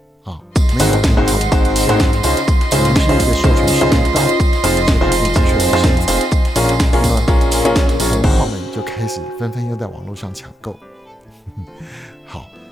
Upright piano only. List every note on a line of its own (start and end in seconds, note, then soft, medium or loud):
0.80 0.94 G#2 medium
0.80 0.94 C4 medium
0.80 0.94 D#4 medium
0.80 0.94 F#4 medium
0.80 0.94 G#4 medium
0.80 0.94 C5 medium
1.17 1.28 G#2 medium
1.17 1.28 C4 medium
1.17 1.28 D#4 medium
1.17 1.28 F#4 medium
1.17 1.28 G#4 medium
1.17 1.28 C5 loud
1.52 1.86 G#2 loud
1.52 1.86 C4 medium
1.52 1.86 D#4 medium
1.52 1.86 F#4 medium
1.52 1.86 G#4 medium
1.52 1.86 C5 loud
1.89 2.09 G#2 loud
1.89 2.09 C4 medium
1.89 2.09 D#4 medium
1.89 2.09 F#4 medium
1.89 2.09 G#4 medium
1.89 2.09 C5 loud
2.24 2.38 C#3 medium
2.24 2.38 C#4 medium
2.24 2.38 D#4 medium
2.24 2.38 F4 medium
2.24 2.38 G#4 medium
2.24 2.38 C5 medium
2.72 2.86 C#3 medium
2.72 2.86 C#4 medium
2.72 2.86 D#4 medium
2.72 2.86 F4 medium
2.72 2.86 G#4 medium
2.72 2.86 C5 medium
3.09 3.20 C#3 medium
3.09 3.20 C#4 medium
3.09 3.20 D#4 medium
3.09 3.20 F4 medium
3.09 3.20 G#4 medium
3.09 3.20 C5 loud
3.44 3.78 C#3 loud
3.44 3.78 C#4 medium
3.44 3.78 D#4 medium
3.44 3.78 F4 medium
3.44 3.78 G#4 medium
3.44 3.78 C5 loud
3.81 4.01 C#3 loud
3.81 4.01 C#4 medium
3.81 4.01 D#4 medium
3.81 4.01 F4 medium
3.81 4.01 G#4 medium
3.81 4.01 C5 loud
4.16 4.30 C#4 medium
4.16 4.30 D#4 medium
4.16 4.30 F4 medium
4.16 4.30 G#4 medium
4.16 4.30 C5 medium
4.64 4.77 F3 medium
4.64 4.77 C4 medium
4.64 4.77 D#4 medium
4.64 4.77 F4 medium
4.64 4.77 G#4 medium
4.64 4.77 C5 medium
5.01 5.12 F3 loud
5.01 5.12 C4 medium
5.01 5.12 D#4 medium
5.01 5.12 F4 medium
5.01 5.12 G#4 medium
5.01 5.12 C5 loud
5.36 5.70 F3 loud
5.36 5.70 C4 medium
5.36 5.70 D#4 medium
5.36 5.70 F4 medium
5.36 5.70 G#4 medium
5.36 5.70 C5 loud
5.73 5.93 F3 loud
5.73 5.93 C4 medium
5.73 5.93 D#4 medium
5.73 5.93 F4 medium
5.73 5.93 G#4 medium
5.73 5.93 C5 loud
6.08 6.22 C4 medium
6.08 6.22 D#4 medium
6.08 6.22 F4 medium
6.08 6.22 G#4 medium
6.08 6.22 C5 medium
6.56 6.70 A#2 medium
6.56 6.70 C#4 medium
6.56 6.70 F4 medium
6.56 6.70 G#4 medium
6.56 6.70 A#4 medium
6.56 6.70 C#5 medium
6.93 7.04 A#2 medium
6.93 7.04 C#4 medium
6.93 7.04 F4 medium
6.93 7.04 G#4 medium
6.93 7.04 A#4 medium
6.93 7.04 C#5 loud
7.28 7.62 A#2 loud
7.28 7.62 C#4 medium
7.28 7.62 F4 medium
7.28 7.62 G#4 medium
7.28 7.62 A#4 medium
7.28 7.62 C#5 loud
7.65 7.85 A#2 loud
7.65 7.85 C#4 medium
7.65 7.85 F4 medium
7.65 7.85 G#4 medium
7.65 7.85 A#4 medium
7.65 7.85 C#5 loud
8.00 8.14 C#4 medium
8.00 8.14 F4 medium
8.00 8.14 G#4 medium
8.00 8.14 A#4 medium
8.00 8.14 C#5 medium
8.24 8.42 C4 medium
8.24 8.42 D#4 medium
8.24 8.42 F#4 medium
8.24 8.42 G#4 medium
8.24 8.42 C5 medium